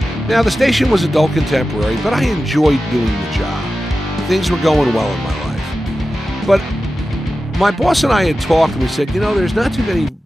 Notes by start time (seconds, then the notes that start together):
Already playing: D3 A3 D5 F5
0.00 E1 E2 B2, kick
0.15 D1 D2 A2
0.29 D1 D2 A2, china
0.43 C2 C3 G3, kick
0.57 D1 D2 A2
0.83 G1 G2 D3 G3 G4, kick, china
0.98 G1 G2 D3
1.12 G1 G2 D3
1.26 G1 G2 D3
1.40 A#1 A#2 F3, kick, china
1.55 G1 G2 D3
1.70 G1 G2 D3
1.82 G1 G2 D3 G3, kick
1.97 snare, china
2.11 G1 G2 D3
2.24 C2 C3 G3, kick
2.38 G1 G2 D3
2.52 muted picked electric bass stroke, muted distorted electric guitar stroke, china
2.65 A1 A2 E3 A3, kick
3.06 D#2 D#3 A#3 D#4 F4, kick, china
3.35 G1 G2 D3 G3, kick
3.63 A#1 A#2 F3 A#3, china
3.90 G1 G2 D3 G3, kick
4.18 snare, china
4.46 F2 F3 C4 F4, kick
4.74 D2 D3 A3 D4, kick, china
5.00 C2 C3 G3 C4
5.30 D1 D2 A2, kick, crash
5.44 D1 D2 A2, kick
5.57 F1 F2 C3, kick
5.72 D1 D2 A2, kick
5.86 D1 D2 A2, kick, open hi-hat
5.99 D1 D2 A2, kick
6.14 D1 D2 A2, kick
6.27 C2 C3 G3, kick
6.39 D1 D2 A2, snare, open hi-hat
6.56 E1 E2 B2, kick
6.69 D1 D2 A2, kick
6.83 D1 D2 A2, kick
6.97 D1 D2 A2, kick, open hi-hat
7.10 D1 D2 A2, kick
7.26 D1 D2 A2, kick
7.54 A#1 A#2 F3, kick, open hi-hat
7.66 muted picked electric bass stroke, muted distorted electric guitar stroke
7.82 D1 D2 A2, kick
7.95 D1 D2 A2, kick
8.10 D1 D2 A2, kick, open hi-hat
8.24 D1 D2 A2, kick
8.38 F1 F2 C3, kick
8.52 D1 D2 A2, kick
8.66 D1 D2 A2, snare, open hi-hat
8.80 F1 F2 C3, kick
8.93 muted picked electric bass stroke, muted distorted electric guitar stroke
9.08 D1 D2 A2, kick
9.22 C2 C3 G3, kick, open hi-hat
9.35 D1 D2 A2, kick
9.50 D1 D2 A2, kick
9.64 D1 D2 A2, kick
9.78 D1 D2 A2, kick, open hi-hat
9.92 D1 D2 A2, kick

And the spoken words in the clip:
Now the station was adult contemporary, but I enjoyed doing the job. Things were going well in my life, but my boss and I had talked, and we said, you know, there's not too many